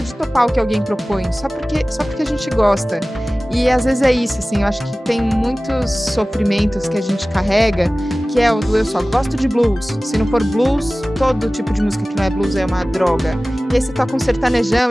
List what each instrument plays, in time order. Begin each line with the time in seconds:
Already playing: analog synth pad C3 G3 E4, synth keys E4 G4 C5
0.10 synth arpeggio sound G4
0.23 fm bass G1, soft synth lead C5, synth arpeggio sound E5, closed hi-hat
0.35 synth arpeggio sound E3, closed hi-hat
0.48 fm bass A1, analog synth pad C3 A3 E4, synth arpeggio sound E3, synth keys E4 A4 C5, kick, closed hi-hat
0.61 synth arpeggio sound A3
0.74 fm bass A2, synth arpeggio sound C4, soft synth lead D5, closed hi-hat
0.86 synth arpeggio sound A4, closed hi-hat
0.99 synth arpeggio sound E5, soft synth lead E5, snare, closed hi-hat
1.12 fm bass A1, synth arpeggio sound E3
1.24 fm bass A1, synth arpeggio sound A3, kick, closed hi-hat
1.37 synth arpeggio sound C4, closed hi-hat
1.50 synth arpeggio sound A4, soft synth lead D5, closed hi-hat
1.62 fm bass A1, synth arpeggio sound E5
1.75 fm bass A1, synth arpeggio sound E3, soft synth lead C5, kick, closed hi-hat
1.88 synth arpeggio sound A3, closed hi-hat
2.00 fm bass A1, synth arpeggio sound C4, snare, closed hi-hat
2.14 synth arpeggio sound A4
2.26 fm bass G1, soft synth lead C5, synth arpeggio sound E5, closed hi-hat
2.38 synth arpeggio sound E3, closed hi-hat
2.51 fm bass A1, synth arpeggio sound E3, analog synth pad D4, synth keys E4 A4 C5, kick, closed hi-hat
2.64 synth arpeggio sound A3
2.77 fm bass A2, synth arpeggio sound C4, soft synth lead D5, closed hi-hat
2.89 synth arpeggio sound A4, closed hi-hat
3.02 synth arpeggio sound E5, soft synth lead E5, snare, closed hi-hat
3.15 fm bass A1, synth arpeggio sound E3
3.27 fm bass A1, synth arpeggio sound A3, kick, closed hi-hat
3.40 synth arpeggio sound C4, closed hi-hat
3.53 synth arpeggio sound A4, soft synth lead E5, kick, closed hi-hat
3.66 fm bass A1, synth arpeggio sound E5
3.79 fm bass A1, synth arpeggio sound E3, closed hi-hat
3.91 synth arpeggio sound A3, closed hi-hat
4.04 fm bass A1, synth arpeggio sound C4, snare, closed hi-hat
4.17 synth arpeggio sound A4
4.29 fm bass B1, synth arpeggio sound E5, soft synth lead E5, closed hi-hat
4.42 synth arpeggio sound E3, closed hi-hat
4.55 fm bass C2, analog synth pad E3 C4 G4, synth arpeggio sound E3, synth keys E4 G4 C5, kick, closed hi-hat
4.68 synth arpeggio sound G3
4.80 fm bass C3, synth arpeggio sound C4, closed hi-hat
4.93 synth arpeggio sound G4, closed hi-hat
5.06 synth arpeggio sound E5, soft synth lead G5, snare, closed hi-hat
5.18 fm bass C2, synth arpeggio sound E3
5.31 fm bass C2, synth arpeggio sound G3, kick, closed hi-hat
5.44 synth arpeggio sound C4, closed hi-hat
5.57 synth arpeggio sound G4, soft synth lead E5, closed hi-hat
5.69 fm bass C2, synth arpeggio sound E5
5.82 fm bass C2, synth arpeggio sound E3, soft synth lead D5, kick, closed hi-hat
5.95 synth arpeggio sound G3, closed hi-hat
6.07 fm bass C2, synth arpeggio sound C4, synth keys E4 G4 C5, snare, closed hi-hat
6.20 synth arpeggio sound G4
6.33 fm bass D2, soft synth lead B4, synth arpeggio sound E5, closed hi-hat
6.46 synth arpeggio sound E3, closed hi-hat
6.58 fm bass E2, analog synth pad E3 B3, synth arpeggio sound E3, synth keys E4 G4 B4, kick, closed hi-hat
6.71 synth arpeggio sound G3
6.84 fm bass E3, synth arpeggio sound B3, closed hi-hat
6.96 synth arpeggio sound G4, closed hi-hat
7.09 soft synth lead D5, synth arpeggio sound E5, snare, closed hi-hat
7.22 fm bass E2, synth arpeggio sound E3
7.34 fm bass E2, synth arpeggio sound G3, kick, closed hi-hat
7.47 synth arpeggio sound B3, closed hi-hat
7.60 synth arpeggio sound G4, soft synth lead E5, kick, closed hi-hat
7.73 fm bass E2, synth arpeggio sound E5
7.85 fm bass E2, synth arpeggio sound E3, soft synth lead D4, kick, closed hi-hat
7.98 synth arpeggio sound G3, closed hi-hat
8.11 fm bass E2, synth arpeggio sound B3, snare, closed hi-hat
8.24 synth arpeggio sound G4
8.36 fm bass G1, soft synth lead D4, synth arpeggio sound E5, closed hi-hat
8.49 synth arpeggio sound E3, closed hi-hat
8.62 fm bass A1, analog synth pad E3 C4 G4, synth keys C4 E4 G4, soft synth lead E4, synth arpeggio sound G4, kick, closed hi-hat, crash
8.74 fm bass A1, synth arpeggio sound C5
8.87 soft synth lead G4, synth arpeggio sound E5, closed hi-hat
9.00 fm bass A1, synth arpeggio sound C6, closed hi-hat
9.12 fm bass A1, soft synth lead C4, synth arpeggio sound G6, kick, snare, closed hi-hat
9.25 fm bass A2, synth arpeggio sound G4
9.38 fm bass A1, soft synth lead C4, synth arpeggio sound C5, closed hi-hat
9.51 synth arpeggio sound E5, closed hi-hat
9.63 fm bass A1, soft synth lead C4, synth arpeggio sound C6, kick, closed hi-hat
9.76 synth arpeggio sound G6
9.89 fm bass A2, soft synth lead D4, synth arpeggio sound G4, closed hi-hat
10.02 synth arpeggio sound C5, closed hi-hat
10.14 fm bass G2, synth arpeggio sound E5, kick, snare, closed hi-hat
10.27 synth arpeggio sound C6
10.40 fm bass D2, synth arpeggio sound G6, open hi-hat
10.52 synth arpeggio sound G4, closed hi-hat
10.65 fm bass A1, analog synth pad D4 F#4, synth keys D4 E4 F#4, soft synth lead E4, synth arpeggio sound F#4, kick, closed hi-hat
10.78 fm bass A1, synth arpeggio sound D5
10.91 soft synth lead A4, synth arpeggio sound E5, closed hi-hat
11.03 fm bass A1, synth arpeggio sound A5, closed hi-hat
11.16 fm bass A1, soft synth lead D4, synth arpeggio sound F#6, kick, snare, closed hi-hat
11.29 fm bass A2, synth arpeggio sound F#4
11.41 fm bass A1, soft synth lead D4, synth arpeggio sound D5, closed hi-hat
11.54 synth arpeggio sound E5, closed hi-hat
11.67 fm bass A1, synth arpeggio sound A5, kick, closed hi-hat
11.80 synth arpeggio sound F#6
11.92 fm bass A2, soft synth lead D4, synth arpeggio sound F#4, closed hi-hat
12.05 synth arpeggio sound D5, closed hi-hat
12.17 fm bass F#2, synth arpeggio sound E5, kick, snare, closed hi-hat
12.31 synth arpeggio sound A5
12.43 fm bass A1, analog synth pad C3 A4 B4, synth keys B3 C4 A4, synth arpeggio sound A6, open hi-hat
12.56 synth arpeggio sound A4, closed hi-hat
12.68 soft synth lead E4, synth arpeggio sound A4, kick, closed hi-hat
12.81 fm bass A1, synth arpeggio sound C5
12.94 soft synth lead G4, synth arpeggio sound E5, closed hi-hat
13.07 fm bass A1, synth arpeggio sound B5, closed hi-hat
13.19 fm bass A1, soft synth lead C4, synth arpeggio sound A6, kick, snare, closed hi-hat
13.32 fm bass A2, synth arpeggio sound A4
13.45 fm bass A1, soft synth lead C4, synth arpeggio sound C5, closed hi-hat
13.58 synth arpeggio sound E5, closed hi-hat
13.70 fm bass A1, soft synth lead C4, synth arpeggio sound B5, kick, closed hi-hat
13.83 synth arpeggio sound A6
13.96 fm bass A2, soft synth lead E4, synth arpeggio sound A4, closed hi-hat
14.08 synth arpeggio sound C5, closed hi-hat
14.21 fm bass B1, synth arpeggio sound E5, kick, snare, closed hi-hat
14.34 synth arpeggio sound B5
14.46 fm bass A1, synth arpeggio sound A6, open hi-hat
14.59 synth arpeggio sound A4, closed hi-hat
14.72 fm bass A1, analog synth pad A3 F4, synth keys A3 C4 F4, soft synth lead F4, synth arpeggio sound A4, kick, closed hi-hat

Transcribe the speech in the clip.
de topar o que alguém propõe, só porque, só porque a gente gosta. E às vezes é isso, assim, eu acho que tem muitos sofrimentos que a gente carrega, que é o do eu só gosto de blues. Se não for blues, todo tipo de música que não é blues é uma droga. E aí você toca um sertanejão